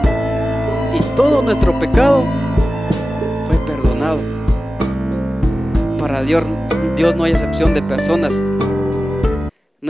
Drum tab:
CC |------|------|x-----|------|
RD |xxxxxx|xxxxxx|------|------|
HH |------|------|-xxxxx|xxxxxx|
SD |---o--|--oo--|---r--|--rr--|
BD |o----o|o-o--o|o-o--o|o----o|

CC |------|
RD |------|
HH |xxxxxx|
SD |---r--|
BD |o----o|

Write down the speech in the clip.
Y todo nuestro pecado fue perdonado. Para Dios, Dios no hay excepción de personas, no